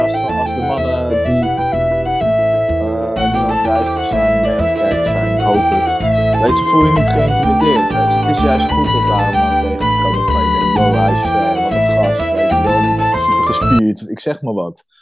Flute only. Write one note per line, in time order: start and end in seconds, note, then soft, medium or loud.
0.00 0.15 E5 medium
0.14 0.30 G5 medium
0.28 0.47 A5 medium
0.46 0.60 G5 medium
0.61 0.76 F#5 medium
0.77 0.93 E5 medium
1.10 1.26 D5 medium
1.25 1.44 E5 medium
1.42 1.59 F#5 medium
1.57 1.74 G5 medium
1.72 2.05 E5 medium
2.05 2.23 F#5 medium
2.21 2.86 E5 medium
3.18 3.38 F#5 medium
3.36 3.52 G5 medium
3.51 3.68 A5 loud
3.66 3.99 G5 medium
3.98 4.14 F#5 medium
4.13 4.47 E5 medium
4.46 4.62 D5 medium
4.60 4.77 E5 medium
4.78 4.94 E5 medium
4.92 5.09 D5 medium
5.08 5.41 E5 medium
5.39 5.56 F#5 medium
5.55 5.88 G5 loud
5.86 6.00 F#5 medium
6.01 6.36 E5 medium
6.35 6.49 A5 loud
6.50 6.98 C6 loud
6.97 7.09 E5 medium
7.08 7.21 F#5 medium
7.19 7.28 E5 loud
7.29 7.45 F#5 medium
7.43 7.62 G5 loud
7.61 7.78 B5 loud
7.76 7.91 A5 loud
7.92 8.21 G5 medium
8.24 8.40 F#5 loud
8.38 8.73 G5 medium
8.72 8.86 B5 loud
8.86 9.20 B5 loud
9.19 9.33 A5 loud
9.34 9.59 G5 loud
9.81 10.15 B5 loud
10.13 10.30 C6 loud
10.28 10.78 B5 loud
10.76 10.95 F#5 loud
10.93 11.10 G5 loud
11.09 11.26 A5 loud
11.25 11.56 G5 loud
11.57 11.74 F#5 medium
11.72 12.04 E5 loud
12.04 12.15 D5 medium
12.15 12.21 D5 medium
12.19 12.36 E5 loud
12.36 12.53 E5 loud
12.52 12.68 G5 loud
12.66 12.99 A5 loud
12.99 13.16 A5 loud
13.14 13.48 C6 loud
13.47 13.63 D6 loud
13.62 13.79 E6 loud